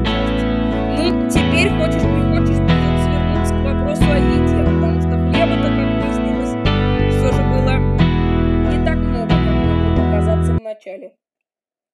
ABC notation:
X:1
M:4/4
L:1/8
Q:1/4=91
K:E
V:1 name="Clean electric guitar"
[A,,A,B,CE]4 [A,,A,B,CE]4 | [E,,E,G,B,EF]4 [E,,E,G,B,EF]4 | [A,,A,B,CE]4 [=G,B,=DA]4 | [E,,E,G,B,EF]4 [E,,E,G,B,EF]4 |]
V:2 name="Steel-string acoustic guitar"
[A,,A,B,CE]2 [A,B,CE] [B,CE] [A,,A,B,CE]2 [A,B,CE] [B,CE] | [E,,E,G,B,EF]2 [G,B,EF]2 [E,,E,G,B,EF]2 [G,B,EF]2 | [A,,A,B,CE]2 [A,B,CE] [B,CE] [=G,B,=DA]2 [G,B,DA]2 | [E,,E,G,B,EF]2 [G,B,EF]2 [E,,E,G,B,EF]2 [G,B,EF]2 |]
V:3 name="Fingered electric bass" clef=bass
A,,,4 E,, A,,, F,,,2 | E,,,4 B,,, E,,, E,,2 | A,,,4 =G,,, G,,, F,,,2 | E,,,4 B,,, E,,, E,,2 |]